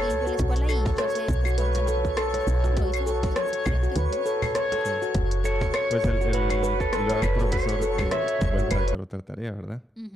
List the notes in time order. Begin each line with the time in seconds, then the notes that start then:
Already playing: F#1 C#5
0.09 C#2, cabasa
0.27 F#4, cabasa
0.39 B1 F#4, kick, closed hi-hat, cabasa
0.56 closed hi-hat, cabasa
0.69 A4, cajon slap, cabasa, claves
0.86 A1, kick, cajon bass, cajon slap, cabasa
0.98 C#5, cross-stick, closed hi-hat, cabasa
1.15 closed hi-hat, cabasa
1.28 B1, kick, cabasa
1.45 F#4, cabasa, claves
1.58 B4, closed hi-hat, cabasa
1.75 C#5, cajon slap, closed hi-hat, cabasa
1.88 A4, cabasa
2.05 kick, cabasa
2.17 A4, cross-stick, closed hi-hat, cabasa, claves
2.34 C#5, cajon slap, closed hi-hat, cabasa
2.47 B1, cabasa
2.64 F#4, cajon slap, cabasa
2.77 F#4, kick, closed hi-hat, cabasa
2.94 closed hi-hat, cabasa, claves
3.07 A4, cajon slap, cabasa
3.23 A1, cajon bass, kick, cajon slap, closed hi-hat, cabasa
3.36 C#5, cross-stick, closed hi-hat, cabasa
3.53 closed hi-hat, cabasa
3.66 B1, kick, cabasa, claves
3.83 F#4, cabasa
3.96 D2 B4, kick, closed hi-hat, cabasa
4.13 C#5, closed hi-hat, cabasa
4.25 A4, cabasa
4.42 cajon bass, cabasa, claves
4.55 C#5, cross-stick, closed hi-hat, cabasa
4.72 A4, cajon slap, closed hi-hat, cabasa
4.85 cabasa
5.02 F#4, cabasa
5.15 F#1 F#4, kick, closed hi-hat, cabasa
5.31 closed hi-hat, cabasa
5.44 A4 C#5, cajon slap, cabasa
5.61 E1, cajon bass, kick, cajon slap, cabasa
5.74 C#5, cross-stick, closed hi-hat, cabasa, claves
5.91 closed hi-hat, cabasa
6.04 F#1, kick, cabasa
6.21 F#4, cabasa
6.33 F#4 B4, closed hi-hat, cabasa
6.50 C#5, cajon slap, closed hi-hat, cabasa, claves
6.63 B4, cabasa
6.80 A4, kick, cabasa
6.93 A4, cross-stick, closed hi-hat, cabasa
7.10 C#5, cajon slap, closed hi-hat, cabasa
7.22 F#1 B4, cabasa, claves
7.39 F#4, cajon slap, cabasa
7.52 F#4 C#5, kick, closed hi-hat, cabasa
7.69 closed hi-hat, cabasa
7.81 A4, cajon slap, cabasa
7.98 E1, cajon bass, kick, cajon slap, cabasa, claves
8.11 C#5 E5, cross-stick, closed hi-hat, cabasa
8.28 closed hi-hat, cabasa
8.41 F#1, kick, cabasa
8.58 F#4, cabasa
8.71 F#1 B4, kick, closed hi-hat, cabasa, claves
8.88 C#5, closed hi-hat, cabasa